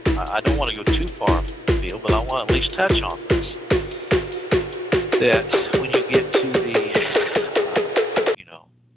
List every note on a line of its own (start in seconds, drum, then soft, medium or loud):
0.06 kick medium
0.06 snare medium
0.06 closed hi-hat medium
0.26 closed hi-hat medium
0.47 kick medium
0.47 snare medium
0.47 closed hi-hat medium
0.67 closed hi-hat medium
0.87 kick loud
0.87 snare medium
0.87 closed hi-hat medium
1.08 closed hi-hat medium
1.28 kick medium
1.28 snare medium
1.28 closed hi-hat medium
1.48 closed hi-hat medium
1.68 kick medium
1.68 snare medium
1.68 closed hi-hat medium
1.89 closed hi-hat medium
2.09 kick medium
2.09 snare medium
2.09 closed hi-hat medium
2.29 closed hi-hat medium
2.49 kick medium
2.49 snare medium
2.49 closed hi-hat medium
2.70 closed hi-hat medium
2.90 kick loud
2.90 snare medium
2.90 closed hi-hat medium
3.10 closed hi-hat medium
3.31 kick loud
3.31 snare medium
3.31 closed hi-hat medium
3.51 closed hi-hat medium
3.71 kick medium
3.71 snare medium
3.71 closed hi-hat medium
3.91 closed hi-hat medium
4.12 kick medium
4.12 snare medium
4.12 closed hi-hat medium
4.32 closed hi-hat medium
4.52 kick loud
4.52 snare medium
4.52 closed hi-hat medium
4.72 closed hi-hat medium
4.93 kick medium
4.93 snare medium
4.93 closed hi-hat medium
5.13 snare medium
5.13 closed hi-hat medium
5.33 kick loud
5.33 snare medium
5.33 closed hi-hat medium
5.54 snare medium
5.54 closed hi-hat medium
5.74 kick medium
5.74 snare medium
5.74 closed hi-hat medium
5.94 snare medium
5.94 closed hi-hat medium
6.14 kick loud
6.14 snare medium
6.14 closed hi-hat medium
6.35 snare medium
6.35 open hi-hat medium
6.55 kick loud
6.55 snare medium
6.55 closed hi-hat medium
6.75 snare medium
6.75 closed hi-hat medium
6.95 kick loud
6.95 snare medium
6.95 closed hi-hat medium
7.16 snare medium
7.16 closed hi-hat medium
7.36 kick loud
7.36 snare medium
7.36 closed hi-hat medium
7.56 snare medium
7.56 closed hi-hat medium
7.76 kick loud
7.76 snare medium
7.76 closed hi-hat medium
7.97 snare medium
7.97 open hi-hat medium
8.17 kick loud
8.17 snare medium
8.17 closed hi-hat medium
8.27 snare medium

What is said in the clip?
I, don't want to go too far afield, but I want to at least touch on this. That when you get to the, uh, you know,